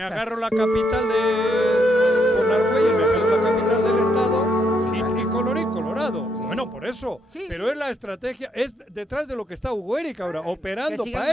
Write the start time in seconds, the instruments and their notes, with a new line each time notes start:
0.52 synth drone F#2 A3, singing bowl A3 A4, shakuhachi A4
1.48 shakuhachi B4
2.42 shakuhachi A4
2.82 synth bell E4
3.66 synth bell A4
3.83 shakuhachi G4
4.29 shakuhachi F#4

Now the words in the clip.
Me agarro la capital de con Argüelles, me agarro la capital del estado y, colorín colorado. Bueno, por eso. Pero es la estrategia, es detrás de lo que está Hugo Eric ahora, operando para